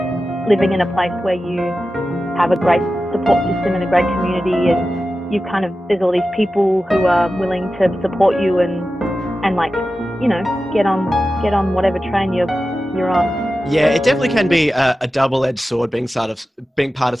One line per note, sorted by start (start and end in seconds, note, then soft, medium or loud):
0.00 0.53 F2 soft
0.00 0.21 C3 soft
0.00 0.11 F3 soft
0.00 0.44 C4 soft
0.00 0.28 F4 soft
0.00 0.62 G#4 medium
0.00 0.60 D#5 medium
0.00 0.61 F5 medium
0.11 0.37 F3 soft
0.28 0.54 F4 soft
0.44 0.60 C4 soft
0.58 2.58 F2 soft
0.58 1.59 C#5 medium
0.77 1.03 F3 soft
0.93 1.20 F4 soft
1.10 1.64 A#3 soft
1.44 1.71 F3 soft
1.58 1.86 F4 soft
1.58 1.93 C5 medium
1.77 2.04 A#3 soft
1.94 2.21 C#3 soft
1.94 2.61 A#4 medium
2.10 2.38 F3 soft
2.27 2.54 F4 soft
2.44 2.61 A#3 soft
2.61 3.27 F2 soft
2.61 3.29 G#4 medium
2.77 3.04 F3 soft
2.94 3.22 F4 soft
3.11 3.28 C4 soft
3.26 3.96 A#1 soft
3.26 3.62 F5 medium
3.45 3.74 F3 soft
3.63 3.92 F4 soft
3.63 3.99 C#5 medium
3.81 3.99 C#4 soft
3.97 4.70 C2 soft
3.97 4.52 C5 medium
4.17 4.46 A#3 soft
4.34 4.64 E4 soft
4.53 4.67 C4 soft
4.53 4.72 E5 medium
4.66 6.85 F2 soft
4.66 6.86 G#3 soft
4.66 6.86 C4 soft
4.66 6.87 F4 soft
4.70 6.16 F5 medium
6.18 6.92 F5 medium
6.90 8.96 A#1 soft
6.90 8.31 D#5 medium
7.16 7.53 A#3 soft
7.37 7.62 G#3 soft
7.62 7.99 A#3 soft
7.86 8.23 F2 soft
8.10 8.46 A#3 soft
8.31 8.69 C#4 soft
8.31 9.00 C#5 medium
8.55 8.78 D#4 soft
8.78 9.01 C#4 soft
9.01 11.08 A#1 soft
9.01 9.70 C5 medium
9.25 9.61 A#3 soft
9.49 9.71 G#3 soft
9.73 10.11 A#3 soft
9.73 10.44 A#4 medium
9.99 10.35 A#2 soft
10.22 10.58 A#3 soft
10.45 10.81 C#4 soft
10.45 11.13 A#5 medium
10.70 10.91 D#4 soft
10.92 11.14 C#4 soft
11.07 13.08 D#2 soft
11.12 12.48 G#5 medium
11.37 11.73 A#3 soft
11.60 11.82 G#3 soft
11.81 12.17 A#3 soft
12.04 12.39 A#2 soft
12.28 12.63 A#3 soft
12.48 12.85 C#4 soft
12.48 13.15 F#5 medium
12.72 12.94 D#4 soft
12.95 13.16 C#4 soft
13.14 14.56 C#2 soft
13.14 13.81 F5 medium
13.38 13.73 A#3 soft
13.62 13.83 G#3 soft
13.82 14.17 A#3 soft
13.82 14.48 C#5 medium
14.05 14.39 C#3 soft
14.27 14.56 A#3 soft
14.50 14.56 C#4 soft